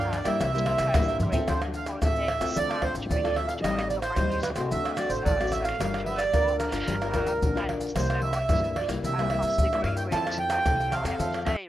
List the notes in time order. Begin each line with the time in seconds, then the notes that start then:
Already playing: G2 D3 F3 A#3 D4 F5
0.00 A#4 D5 G5, pandeiro, maracas
0.13 D5, pandeiro, tamborim, maracas
0.25 G2 G3 A#3 E4 A#4 D5 E5 G5, pandeiro, tamborim, maracas
0.40 C2 C3 E4 A#4 C5 E5, pandeiro, tamborim, maracas, surdo
0.53 G3 A#3 E4 A#4 C5 E5, pandeiro, maracas
0.65 E4 A#4 C5 E5, pandeiro, tamborim
0.78 C2, muted cavaquinho stroke, pandeiro, tamborim, maracas
0.94 A1 G2 G3 A#3 E4, pandeiro, tamborim, maracas, surdo
1.08 A#4 C5 E5, pandeiro, maracas
1.20 E4 A#4 C5 E5, surdo, pandeiro, maracas
1.32 C4 F4 A4 A#4 C5 E5, pandeiro, maracas, surdo
1.48 D2 D3 C5, pandeiro, tamborim, maracas, surdo
1.62 pandeiro, tamborim, maracas
1.74 F5, pandeiro, maracas
1.86 pandeiro, tamborim, maracas
2.01 A1 A2 C4 F4 A4 E5, pandeiro, tamborim, maracas, surdo
2.16 pandeiro, maracas
2.28 pandeiro, tamborim
2.40 D2 C4 F4 A4, pandeiro, tamborim, maracas
2.56 D2 D3 D5, pandeiro, maracas, surdo
2.71 pandeiro, tamborim, maracas
2.82 C4 F4 A4 C5, pandeiro, tamborim, surdo
2.95 A1, pandeiro, maracas
3.09 D2 A2 D5, pandeiro, maracas, surdo
3.23 C4 F4 A4, pandeiro, tamborim, maracas
3.36 E5, pandeiro, tamborim
3.47 F5, pandeiro, maracas
3.62 A1 A2 G3 C4 D#4 D#5, pandeiro, tamborim, maracas, surdo
3.79 pandeiro, tamborim, maracas
3.89 D5, pandeiro, maracas
4.02 C5, pandeiro, tamborim, maracas
4.16 D#2 A2 G3 C4 D#4, pandeiro, tamborim, maracas, surdo
4.32 pandeiro, maracas
4.42 B4, pandeiro, tamborim, maracas
4.56 C2 A3 C4 F#4 C5, pandeiro, tamborim, maracas
4.71 D2 D3 E5, pandeiro, maracas, surdo
4.85 pandeiro, tamborim, maracas
4.97 A3 C4 F#4 D5, pandeiro, tamborim, maracas
5.10 A1 C5, pandeiro, maracas
5.25 A1 A2 D5, pandeiro, maracas, surdo
5.40 A3 C4 F#4, pandeiro, tamborim, maracas
5.52 E5, pandeiro, tamborim, maracas
5.64 F5, pandeiro, maracas
5.80 G1 G3 D4 F4 A#4, pandeiro, tamborim, maracas, surdo
5.94 pandeiro, tamborim, maracas
6.05 E5, pandeiro
6.18 D5, pandeiro, tamborim, maracas
6.33 D2 D3 D4 F4 A#4, pandeiro, tamborim, maracas, surdo
6.48 pandeiro, maracas
6.59 A#4, pandeiro, tamborim, maracas
6.72 G1 D4 F4 A#4, pandeiro, tamborim, maracas
6.87 G1 G3, pandeiro, maracas, surdo
7.01 D4 F4 A#4, pandeiro, tamborim, maracas
7.13 D4 F4 A#4, pandeiro, tamborim, maracas, surdo
7.26 D2, pandeiro, maracas
7.42 A#1 D3, pandeiro, maracas, surdo
7.55 D4 F4 A#4, pandeiro, tamborim, maracas
7.69 pandeiro, tamborim
7.81 pandeiro, maracas
7.95 C2 C3 G3 A#3 E4 C5, pandeiro, tamborim, maracas, surdo
8.10 pandeiro, tamborim, maracas
8.22 E5, pandeiro
8.33 pandeiro, tamborim, maracas
8.49 G2 G3 A#3 E4, pandeiro, tamborim, maracas, surdo
8.64 pandeiro, maracas
8.76 D5, pandeiro, tamborim
8.88 C2 G3 A#3 E4, pandeiro, tamborim, maracas
9.03 C2 C3 E5, pandeiro, maracas, surdo
9.18 G3 A#3 E4, pandeiro, tamborim, maracas
9.30 G3 A#3 E4, pandeiro, tamborim
9.43 G2, pandeiro, maracas
9.58 G2 A2, pandeiro, maracas, surdo
9.73 G3 A#3 E4, pandeiro, tamborim, maracas
9.84 G2 F5, pandeiro, tamborim
9.97 G5, pandeiro, maracas
10.11 F2 F3 C4 E4 A4 C5 F5 A5, pandeiro, tamborim, maracas, surdo
10.25 A4 C5 F5, pandeiro, tamborim, maracas
10.37 G5, muted cavaquinho stroke, pandeiro
10.50 A4 C5 F5, pandeiro, tamborim, maracas
10.66 C2 C3 C4 E4 A4, pandeiro, tamborim, maracas, surdo
10.80 A4 C5 F5, pandeiro, maracas
10.91 E4 A4 C5 F5, pandeiro, tamborim, maracas
11.03 F2 C4 A4 C5 F5, pandeiro, tamborim, maracas
11.18 F2 F3 E4 A4 C5 F5, pandeiro, maracas, surdo
11.33 A4 C5 F5, pandeiro, tamborim, maracas
11.45 C4 E4 A4 E5, muted cavaquinho stroke, pandeiro, tamborim, surdo